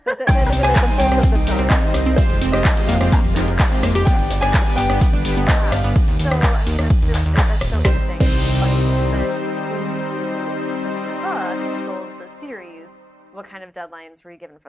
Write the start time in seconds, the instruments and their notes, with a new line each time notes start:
0.27 analog synth pad D#3 G3 C4 D#4, supersaw synth G3 C4 D#4 C5, synth arpeggio sound C4, grand piano G5, kick, closed hi-hat, ride, tambourine, shaker
0.41 analog synth bass C2, closed hi-hat
0.52 analog synth bass C2, open hi-hat, tambourine, shaker
0.63 analog synth bass C2, supersaw synth G3 C4 D#4 C5, grand piano G#5, cross-stick, closed hi-hat, shaker
0.76 kick, snare, clap, closed hi-hat, ride, tambourine, shaker
0.88 supersaw synth G3 C4 D#4 C5, snare, closed hi-hat
0.98 analog synth bass C2, synth arpeggio sound C4, grand piano G5, open hi-hat, tambourine, shaker
1.12 analog synth bass C2, supersaw synth G3 C4 D#4 C5, synth arpeggio sound C4, cross-stick, closed hi-hat, shaker
1.23 synth arpeggio sound C4, kick, closed hi-hat, ride, tambourine, shaker
1.35 analog synth bass C2, synth arpeggio sound D#4, closed hi-hat
1.47 analog synth bass C2, supersaw synth G3 C4 D#4 A#4, snare, open hi-hat, shaker
1.59 analog synth bass C2, synth arpeggio sound C4, closed hi-hat, shaker
1.69 synth arpeggio sound C4, grand piano D#5, kick, snare, clap, closed hi-hat, ride, tambourine, shaker
1.83 supersaw synth G3 C4 D#4 C5, closed hi-hat
1.94 analog synth bass C2, cross-stick, open hi-hat, tambourine, shaker
2.06 analog synth bass C2, synth arpeggio sound C4, closed hi-hat, shaker
2.16 analog synth pad F3 G#3, supersaw synth G#3 F4 G4 C5, synth arpeggio sound C4, grand piano C5, kick, closed hi-hat, ride, tambourine, shaker
2.30 analog synth bass F1, closed hi-hat
2.41 analog synth bass F1, synth arpeggio sound C4, open hi-hat, tambourine, shaker
2.52 analog synth bass F1, supersaw synth G#3 F4 G4 C5, synth arpeggio sound G4, grand piano D#5, cross-stick, closed hi-hat, shaker
2.65 kick, snare, clap, closed hi-hat, ride, tambourine, shaker
2.77 supersaw synth G#3 F4 G4 C5, closed hi-hat
2.87 analog synth bass F1, synth arpeggio sound A#3, grand piano F5, open hi-hat, tambourine, shaker
3.01 analog synth bass F1, supersaw synth G#3 F4 G4 C5, synth arpeggio sound C4, cross-stick, closed hi-hat, shaker
3.12 synth arpeggio sound A#3, kick, closed hi-hat, ride, tambourine, shaker
3.24 analog synth bass F1, closed hi-hat
3.36 analog synth bass F1, supersaw synth G#3 F4 G4 A#4, synth arpeggio sound D#4, clap, open hi-hat, tambourine, shaker
3.48 analog synth bass F1, closed hi-hat, shaker
3.59 kick, snare, clap, closed hi-hat, ride, tambourine, shaker
3.72 supersaw synth G#3 F4 G4 C5, synth arpeggio sound C4, closed hi-hat
3.83 analog synth bass F1, synth arpeggio sound A#3, cross-stick, open hi-hat, tambourine, shaker
3.95 analog synth bass F1, synth arpeggio sound G4, closed hi-hat, shaker
4.05 analog synth pad D3 G3 B3 B4, synth arpeggio sound B3, supersaw synth B3 D4 G4 D5, grand piano G5, kick, closed hi-hat, ride, tambourine, shaker
4.19 analog synth bass G1, closed hi-hat
4.30 analog synth bass G1, open hi-hat, tambourine, shaker
4.41 analog synth bass G1, supersaw synth B3 D4 G4 D5, grand piano G#5, cross-stick, closed hi-hat, shaker
4.54 kick, snare, clap, closed hi-hat, ride, tambourine, shaker
4.66 supersaw synth B3 D4 G4 D5, snare, closed hi-hat
4.76 analog synth bass G1, synth arpeggio sound B3, grand piano G5, open hi-hat, tambourine, shaker
4.90 analog synth bass G1, supersaw synth B3 D4 G4 D5, synth arpeggio sound B3, cross-stick, closed hi-hat, shaker
5.01 synth arpeggio sound B3, kick, closed hi-hat, ride, tambourine, shaker
5.13 analog synth bass G1, synth arpeggio sound D4, closed hi-hat
5.25 analog synth bass G1, supersaw synth B3 D4 G4 B4, snare, open hi-hat, shaker
5.37 analog synth bass G1, synth arpeggio sound B3, closed hi-hat, shaker
5.47 grand piano D#5, kick, snare, clap, closed hi-hat, ride, tambourine, shaker
5.61 supersaw synth B3 D4 G4 D5, closed hi-hat
5.71 analog synth bass G1, grand piano F5, cross-stick, open hi-hat, tambourine, shaker
5.84 analog synth bass G1, synth arpeggio sound B3, closed hi-hat, shaker
5.96 kick, closed hi-hat, ride, shaker
6.08 analog synth bass D#2, closed hi-hat
6.19 analog synth bass D#2, open hi-hat, shaker
6.31 analog synth bass D#2, cross-stick, closed hi-hat, shaker
6.43 kick, clap, closed hi-hat, ride, shaker
6.55 closed hi-hat
6.67 analog synth bass D#2, open hi-hat, shaker
6.79 analog synth bass D#2, cross-stick, closed hi-hat, shaker
6.90 kick, closed hi-hat, ride, shaker
7.02 analog synth bass D#2, closed hi-hat
7.14 analog synth bass D#2, clap, open hi-hat, shaker
7.26 analog synth bass D#2, closed hi-hat, shaker
7.37 kick, clap, closed hi-hat, ride, shaker
7.50 closed hi-hat
7.61 analog synth bass D#1, cross-stick, open hi-hat, shaker
7.73 analog synth bass D#2, closed hi-hat, shaker
7.85 analog synth bass C2, analog synth pad D#3 G3 C4 G4, supersaw synth G3 C4 D#4 C5, synth arpeggio sound C4, grand piano C5, kick, snare
8.20 analog synth bass C2, supersaw synth G3 C4 D#4 C5, synth arpeggio sound C4, grand piano C5, kick, crash